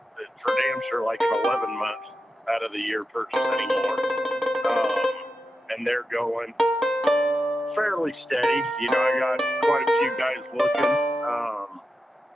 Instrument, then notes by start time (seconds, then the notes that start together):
pipa
0.48 C5
1.20 A#4
1.34 A#4
1.44 G4
3.33 C3 C5
3.44 C5
3.52 C5
3.59 C5
3.70 C5
3.77 C5
3.84 C5
3.89 C5
3.98 C5
4.03 C5
4.10 C5
4.17 C5
4.25 C5
4.31 C5
4.42 C5
4.46 C5
4.55 C5
4.64 C5
4.69 C5
4.76 C5
4.84 C5
4.89 C5
4.96 C5
5.04 C5
6.60 A#4
6.82 C5
7.04 D3 D5
8.43 A#4
8.88 C3 C5
9.39 D5
9.63 A#4
9.87 A#4
10.07 C5
10.59 D5
10.75 D3 F5
10.83 D5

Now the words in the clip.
for damn sure like an 11 month out of the year purchase anymore, um, and they're going fairly steady. You know, I got quite a few guys looking. Um,